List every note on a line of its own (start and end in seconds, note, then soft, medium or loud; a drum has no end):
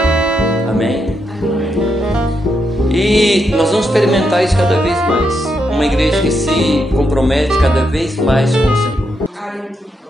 0.00 0.68 C#4 medium
0.00 0.69 E4 loud
0.04 0.25 D#2 medium
0.26 muted upright bass stroke soft
0.39 0.72 A#2 medium
0.39 0.71 G3 medium
0.39 0.72 A#3 medium
0.39 0.72 C#4 medium
0.39 0.72 E4 medium
0.73 0.94 G2 medium
0.73 1.07 G3 medium
0.73 1.08 A#3 medium
0.73 1.08 C#4 medium
0.73 1.07 E4 medium
0.96 muted upright bass stroke soft
1.08 1.40 G#2 medium
1.41 1.75 D#2 medium
1.41 1.75 G#3 medium
1.41 1.75 C#4 medium
1.41 1.75 G4 medium
1.41 1.75 A#4 medium
1.76 2.09 C2 medium
1.76 2.28 F3 medium
1.76 2.28 A#3 medium
1.76 2.29 D#4 medium
1.76 2.28 G4 medium
1.80 2.03 G3 medium
2.01 2.12 G#3 medium
2.09 2.43 G#1 medium
2.14 2.26 A#3 medium
2.44 2.77 A#1 medium
2.44 2.78 F3 medium
2.44 2.78 A#3 medium
2.44 2.78 D#4 medium
2.44 2.77 G4 medium
2.78 3.12 C2 medium
2.78 3.31 C4 medium
2.78 3.31 F4 medium
2.78 3.13 G4 medium
2.78 3.31 G#4 medium
3.13 3.47 D#2 medium
3.13 3.33 F3 medium
3.13 3.33 A#3 medium
3.13 3.34 D#4 medium
3.13 3.34 G4 medium
3.47 3.81 G#2 medium
3.52 3.71 C#4 medium
3.73 3.88 B3 medium
3.82 4.16 A#2 medium
3.82 4.08 C4 medium
4.04 4.15 G3 medium
4.04 4.16 C4 medium
4.04 4.22 C#4 medium
4.04 4.16 F4 medium
4.04 4.16 G#4 medium
4.16 4.50 G#2 medium
4.21 4.41 D#4 medium
4.41 4.56 G3 soft
4.51 4.84 G2 medium
4.51 4.76 A#3 medium
4.75 4.90 D#4 medium
4.85 5.18 F2 medium
4.85 5.10 F4 medium
5.07 5.51 F3 medium
5.07 5.52 A#3 medium
5.07 5.52 D#4 medium
5.07 5.52 G4 medium
5.07 5.25 G#4 loud
5.19 5.53 D#2 medium
5.23 5.46 G4 medium
5.45 5.60 D#4 medium
5.54 5.88 C2 medium
5.58 5.71 C4 medium
5.70 5.83 G#3 medium
5.81 5.94 A#3 medium
5.89 6.22 A#1 medium
5.89 6.12 C4 medium
6.13 6.19 G3 medium
6.23 6.56 G#1 medium
6.23 6.56 F3 medium
6.23 6.56 A#3 medium
6.23 6.56 D#4 medium
6.23 6.56 G4 medium
6.47 6.62 D#4 medium
6.56 6.90 G1 medium
6.56 6.77 G3 medium
6.56 6.77 C4 medium
6.56 6.81 C4 medium
6.56 6.77 F4 medium
6.56 6.77 G#4 medium
6.91 7.25 G#1 medium
6.91 7.44 C4 medium
6.91 7.44 F4 medium
6.91 7.44 G4 medium
6.91 7.44 G#4 medium
7.26 7.59 C2 medium
7.50 7.65 G4 medium
7.59 7.93 D#2 medium
7.64 7.84 D#4 medium
7.93 8.28 G#2 medium
8.18 8.62 D#3 medium
8.18 8.62 G#3 medium
8.18 8.62 C#4 medium
8.18 8.62 F#4 medium
8.29 8.62 B2 medium
8.54 8.69 A4 medium
8.64 8.97 A2 loud
8.64 8.88 G#4 loud
8.98 9.19 G#2 medium
9.20 9.26 F#2 medium
9.20 9.26 E3 medium
9.20 9.26 A3 medium
9.20 9.26 D#4 medium
9.20 9.26 G#4 medium
9.20 muted upright bass stroke soft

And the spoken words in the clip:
Amém? Amém. E nós vamos experimentar isso cada vez mais. Uma igreja que se compromete cada vez mais com o Senhor.